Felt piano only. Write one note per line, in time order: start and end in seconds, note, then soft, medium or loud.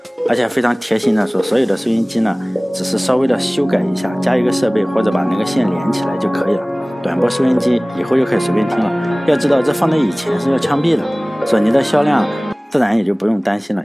0.18 0.26 B4 soft
0.26 1.05 A#4 medium
1.03 1.43 G#4 medium
1.39 2.59 A#4 medium
2.56 4.06 C#5 medium
6.41 7.21 C#5 medium
7.18 7.58 B4 medium
7.57 8.76 C#5 medium
8.72 9.45 F5 medium
9.50 10.29 A#4 medium
10.26 10.66 G#4 medium
10.64 11.00 A#4 medium
11.02 11.42 C5 medium
11.42 12.21 C#5 medium
12.19 12.53 C5 medium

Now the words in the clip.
而且非常贴心的说，所有的收音机呢，只是稍微的修改一下，加一个设备或者把那个线连起来就可以了。短波收音机以后就可以随便听了。要知道，这放在以前是要枪毙的。索尼的销量自然也就不用担心了。